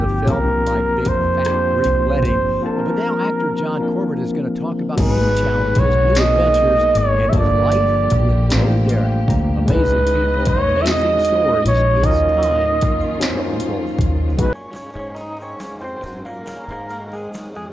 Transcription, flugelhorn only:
0.00 0.32 G4 medium
0.31 1.10 A#4 loud
1.08 2.25 C5 loud
2.26 2.61 C5 medium
2.65 4.17 A#4 medium
5.01 5.81 B4 medium
5.79 6.20 C#5 loud
6.19 6.99 D#5 loud
6.98 7.31 C#5 medium
7.29 7.39 E5 medium
7.37 8.53 D5 loud
9.71 10.51 B4 loud
10.49 10.83 C#5 loud
10.82 10.90 E5 medium
10.88 11.66 D#5 loud
11.66 12.07 C#5 medium
12.05 13.22 D#5 loud
14.41 14.53 B4 loud

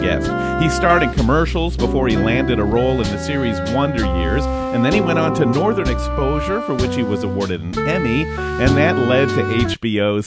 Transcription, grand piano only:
0.00 0.21 G3 soft
0.00 0.22 A3 soft
0.00 0.22 C4 soft
0.00 0.22 D4 medium
1.78 2.98 G3 medium
1.78 2.98 B3 medium
1.78 2.98 C#4 soft
1.78 2.99 F#4 medium
4.92 5.47 G3 medium
4.92 5.48 A#3 soft
4.92 5.48 E4 soft
4.92 5.48 F#4 medium
8.66 9.22 A3 medium
8.66 9.22 B3 soft
8.66 9.22 D4 soft
8.66 9.23 F#4 medium

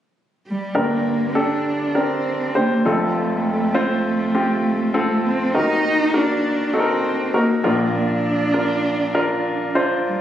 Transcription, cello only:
0.47 0.79 G3 medium
0.77 1.39 A#3 medium
1.38 1.98 D4 medium
1.97 2.59 C4 medium
2.58 2.88 A#3 medium
2.87 5.27 A3 medium
5.26 5.55 C4 medium
5.55 6.17 D#4 loud
6.15 6.77 D4 medium
6.75 7.35 C4 medium
7.35 7.63 A#3 medium
7.65 7.96 A#3 medium
7.95 9.75 D4 medium
10.07 10.21 G3 medium

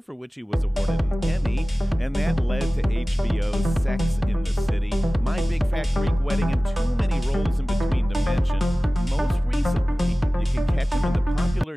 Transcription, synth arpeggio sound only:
0.53 0.60 E3 loud
0.76 0.87 G3 loud
0.88 0.95 E3 loud
1.11 1.22 G3 loud
1.22 1.30 E3 loud
1.46 1.56 G3 loud
1.57 1.64 E3 loud
1.80 1.91 G3 loud
1.92 1.99 E3 loud
2.15 2.26 G3 medium
2.26 2.33 E3 loud
2.50 2.60 G3 loud
2.61 2.68 E3 loud
2.84 2.95 G3 loud
2.96 3.03 E3 loud
3.19 3.29 G3 loud
3.30 3.37 E3 loud
3.53 3.64 G3 loud
3.65 3.72 E3 loud
3.88 3.99 G3 loud
3.99 4.07 E3 loud
4.22 4.33 G3 loud
4.34 4.41 E3 loud
4.57 4.68 G3 loud
4.68 4.76 E3 loud
4.92 5.03 G3 loud
5.03 5.10 E3 loud
5.26 5.37 G3 loud
5.38 5.45 E3 loud
5.61 5.72 G3 loud
5.73 5.80 E3 loud
5.96 6.06 G3 loud
6.07 6.14 E3 loud
6.30 6.41 G3 loud
6.42 6.49 E3 loud
6.65 6.75 G3 loud
6.76 6.84 E3 loud
6.99 7.10 G3 loud
7.11 7.18 E3 medium
7.34 7.45 G3 loud
7.45 7.53 E3 loud
7.68 7.79 G3 loud
7.80 7.87 E3 loud
7.92 7.99 F3 loud
8.15 8.19 D4 medium
8.26 8.33 F3 loud
8.50 8.54 D4 medium
8.61 8.68 F3 loud
8.84 8.88 D4 medium
8.96 9.03 F3 medium
9.19 9.23 D4 medium
9.30 9.37 F3 loud
9.53 9.58 D4 medium
9.65 9.72 F3 loud
9.88 9.92 D4 medium
9.99 10.07 F3 loud
10.22 10.27 D4 medium
10.34 10.41 F3 loud
10.57 10.61 D4 medium
10.68 10.76 F3 loud
10.92 10.96 D4 medium
11.03 11.10 F3 loud
11.27 11.31 D4 medium
11.38 11.45 F3 loud

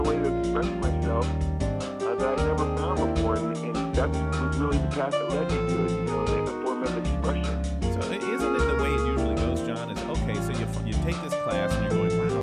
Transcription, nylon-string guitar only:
0.04 0.80 A#2 medium
0.04 0.59 G#3 medium
0.04 0.59 C#4 medium
0.04 0.59 F4 medium
0.62 0.98 G3 medium
0.62 0.98 C#4 medium
0.62 0.98 F4 medium
0.81 1.57 D#3 medium
1.02 1.57 G3 medium
1.02 1.57 C#4 medium
1.02 1.57 F4 medium
1.60 2.35 G#2 medium
1.60 1.98 G3 medium
1.60 1.99 C4 medium
1.60 1.99 D4 medium
2.18 2.54 G3 medium
2.18 2.54 C4 medium
2.18 2.54 D4 medium
2.37 3.13 D#3 medium
2.58 2.93 C4 medium
2.58 2.93 D4 medium
2.95 3.70 A#3 medium
2.95 3.70 D4 medium
2.95 3.70 G4 medium
3.15 3.91 E3 medium
3.74 4.09 A3 medium
3.74 4.09 C#4 medium
3.74 4.10 G4 medium
3.94 4.69 D#3 medium
4.12 4.67 A3 medium
4.12 4.68 C#4 medium
4.12 4.68 G4 medium
4.70 5.46 D3 medium
4.70 5.09 F3 medium
4.70 5.09 C4 medium
4.70 5.09 E4 medium
5.29 5.64 F3 medium
5.29 5.65 C4 medium
5.48 6.24 A2 medium
5.67 6.03 F3 medium
5.67 6.03 C4 medium
6.06 6.81 B3 medium
6.06 6.81 F#4 medium
6.06 6.81 A#4 medium
6.27 6.83 G#3 medium
6.84 7.20 F3 medium
6.84 7.20 B3 medium
6.84 7.20 D4 medium
7.03 7.79 C#3 medium
7.22 7.78 F3 medium
7.22 7.78 B3 medium
7.22 7.78 D4 medium
7.81 8.57 F#3 medium
7.81 8.36 A#3 medium
7.81 8.37 F4 medium
7.81 8.37 G#4 medium
8.39 8.75 A#3 medium
8.39 8.75 F4 medium
8.39 8.75 G#4 medium
8.58 9.34 C#3 medium
8.78 9.14 A#3 medium
8.78 9.14 F4 medium
8.78 9.14 G#4 medium
9.16 9.91 A#3 medium
9.16 9.92 D4 medium
9.16 9.92 G4 medium
9.37 9.95 E3 medium
9.95 10.31 G3 medium
9.95 10.31 C#4 medium
9.95 10.32 F4 medium
10.16 10.91 A2 medium
10.34 10.89 G3 medium
10.34 10.90 C#4 medium
10.34 10.90 F4 medium
10.93 11.68 D3 medium
10.93 11.31 F3 medium
10.93 11.31 C4 medium
10.93 11.32 E4 medium
11.51 11.86 F3 medium
11.51 11.87 C4 medium
11.51 11.87 E4 medium
11.70 12.41 A2 medium
11.89 12.25 F3 medium
11.89 12.25 C4 medium
11.89 12.26 E4 medium
12.29 12.41 E3 medium
12.29 12.41 A#3 medium
12.29 12.41 C4 medium

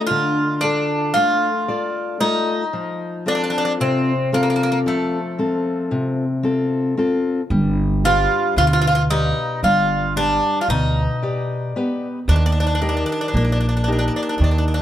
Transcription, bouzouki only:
0.07 0.62 F4 medium
0.61 1.16 D4 medium
1.14 2.16 F4 medium
2.21 3.23 D#4 medium
3.28 3.34 D4 medium
3.35 3.42 D4 medium
3.44 3.49 D4 medium
3.50 3.57 D4 medium
3.58 3.64 D4 medium
3.65 3.72 D4 medium
3.81 4.30 C4 medium
4.34 4.41 A#3 medium
4.43 4.49 A#3 medium
4.50 4.55 A#3 medium
4.56 4.62 A#3 medium
4.63 4.70 A#3 medium
4.72 4.78 A#3 medium
4.88 6.95 A3 medium
8.05 8.54 F4 loud
8.58 8.64 F4 loud
8.67 8.72 F4 medium
8.73 8.80 F4 medium
8.81 8.86 F4 medium
8.87 8.94 F4 medium
8.95 9.02 F4 medium
9.10 9.59 D#4 loud
9.64 10.13 F4 medium
10.17 10.59 D4 medium
10.61 10.68 F4 medium
10.70 12.24 D#4 medium
12.29 12.35 D4 medium
12.36 12.43 D4 medium
12.46 12.51 D4 medium
12.52 12.58 D4 medium
12.60 12.65 D4 medium
12.67 12.73 D4 medium
12.75 12.80 D4 medium
12.82 12.88 D4 medium
12.89 12.96 D4 medium
12.97 13.03 D4 medium
13.06 13.11 D4 medium
13.12 13.19 D4 medium
13.21 13.27 D4 medium
13.28 13.34 D4 medium
13.37 13.42 D4 medium
13.45 13.50 D4 soft
13.52 13.58 D4 medium
13.61 13.66 D4 soft
13.69 13.73 D4 medium
13.77 13.81 D4 soft
13.84 13.89 D4 medium
13.93 13.97 D4 soft
13.99 14.04 D4 medium
14.08 14.12 D4 medium
14.16 14.20 D4 medium
14.23 14.27 D4 soft
14.29 14.34 D4 medium
14.38 14.42 D4 soft
14.44 14.49 D4 medium
14.51 14.56 D4 soft
14.58 14.64 D4 soft
14.68 14.72 D4 soft
14.74 14.79 D4 medium

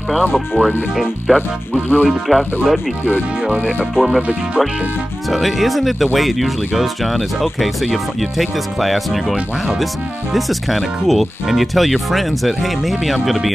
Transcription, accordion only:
0.26 0.37 C4 medium
0.26 0.37 D#4 medium
0.26 0.37 G#4 medium
0.57 0.67 A#3 medium
0.57 0.67 D#4 medium
0.57 0.68 G4 medium
0.86 1.07 A#3 medium
0.86 1.07 D#4 medium
0.86 1.07 G4 loud
1.45 1.55 A#3 medium
1.45 1.55 D#4 medium
1.45 1.56 F4 loud
1.75 1.84 A#3 medium
1.75 1.84 D#4 medium
1.75 1.85 F4 medium
2.03 2.24 A#3 medium
2.03 2.24 D#4 medium
2.03 2.24 F4 loud
2.61 2.71 C4 medium
2.61 2.72 D#4 medium
2.61 2.72 G#4 loud
2.90 3.01 A#3 medium
2.90 3.01 D#4 medium
2.90 3.01 G4 medium
3.19 3.40 A#3 medium
3.19 3.40 D#4 medium
3.19 3.40 G4 medium
3.78 3.89 A#3 medium
3.78 3.89 D#4 medium
3.78 3.89 F4 medium
4.07 4.18 A#3 medium
4.07 4.18 D#4 medium
4.07 4.18 F4 medium
4.37 4.58 A#3 medium
4.37 4.58 D#4 medium
4.37 4.58 F4 medium
4.96 5.06 C4 medium
4.96 5.06 D#4 medium
4.96 5.07 G#4 medium
5.25 5.35 A#3 medium
5.25 5.35 D#4 medium
5.25 5.36 G4 medium
5.55 5.75 A#3 medium
5.55 5.75 D#4 medium
5.55 5.75 G4 loud
6.12 6.23 A#3 loud
6.12 6.23 D#4 medium
6.12 6.23 F4 loud
6.42 6.52 A#3 medium
6.42 6.52 D#4 medium
6.42 6.53 F4 medium
6.71 6.92 A#3 medium
6.71 6.92 D#4 medium
6.71 6.92 F4 loud
7.30 7.40 C4 medium
7.30 7.40 D#4 medium
7.30 7.41 G#4 loud
7.59 7.69 C4 medium
7.59 7.70 D#4 medium
7.59 7.70 G4 medium
7.88 8.09 C4 medium
7.88 8.09 D#4 medium
7.88 8.10 G4 loud
8.47 8.68 C4 medium
8.47 8.68 D#4 medium
8.47 8.68 G4 medium
9.06 9.27 C4 medium
9.06 9.27 D#4 medium
9.06 9.27 G4 medium
9.65 9.86 C4 medium
9.65 9.86 D#4 medium
9.65 9.86 G#4 medium
10.23 10.44 C4 medium
10.23 10.44 D#4 medium
10.23 10.44 G#4 medium
10.82 11.02 D4 medium
10.82 11.03 F4 medium
10.82 11.03 A#4 loud
11.41 11.62 D4 medium
11.41 11.62 F4 medium
11.41 11.62 A#4 loud
12.00 12.20 C4 medium
12.00 12.20 F4 medium
12.00 12.20 G#4 medium
12.43 12.57 G5 medium
12.57 12.78 C4 medium
12.57 12.79 F4 medium
12.57 12.79 G4 medium
12.57 12.72 F5 medium
12.73 12.86 D#5 medium
13.16 13.37 C4 medium
13.16 13.38 D#4 medium
13.16 13.38 G4 medium

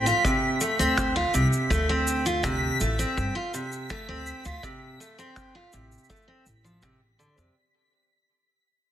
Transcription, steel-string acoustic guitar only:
0.06 0.22 F4 medium
0.25 0.59 C3 medium
0.61 0.77 A3 medium
0.79 1.14 C4 medium
1.16 1.32 F4 medium
1.34 1.69 C3 medium
1.71 1.87 A3 medium
1.89 2.24 C4 medium
2.26 2.42 F4 medium
2.44 2.79 C3 medium
2.81 2.97 A3 medium
2.99 3.33 C4 medium
3.35 3.52 F4 medium
3.54 3.88 C3 medium
3.90 4.07 A3 medium
4.09 4.43 C4 medium
4.45 4.62 F4 medium
4.63 4.98 C3 medium
5.00 5.16 A3 medium
5.19 5.53 C4 medium
5.55 5.71 F4 medium
5.73 6.08 C3 medium
6.10 6.26 A3 medium
6.28 6.44 C4 medium
6.64 6.82 F3 medium
6.83 6.99 C3 medium
7.19 7.36 D3 medium
7.38 7.54 C3 medium

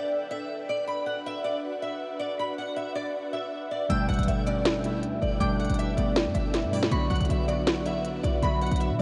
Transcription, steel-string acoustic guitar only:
0.31 0.66 E5 medium
0.69 0.84 D5 medium
0.88 1.02 B5 loud
1.06 1.21 F#5 medium
1.26 1.41 E5 medium
1.44 1.59 D5 medium
1.82 2.18 E5 medium
2.19 2.34 D5 medium
2.39 2.54 B5 medium
2.58 2.72 F#5 medium
2.76 2.91 E5 medium
2.95 3.10 D5 medium
3.33 3.68 E5 medium
3.71 3.85 D5 medium
3.90 4.04 G5 loud
4.08 4.23 F#5 medium
4.28 4.42 E5 medium
4.46 4.61 D5 medium
4.84 5.20 E5 medium
5.21 5.36 D5 medium
5.40 5.55 G5 medium
5.60 5.74 F#5 medium
5.79 5.93 E5 medium
5.97 6.12 D5 medium
6.34 6.70 E5 medium
6.73 6.87 D5 medium
6.91 7.06 B5 medium
7.10 7.25 F#5 medium
7.30 7.44 E5 medium
7.48 7.63 D5 medium
7.86 8.21 E5 medium
8.23 8.38 D5 medium
8.43 8.58 B5 medium
8.62 8.76 F#5 medium
8.80 8.95 E5 medium

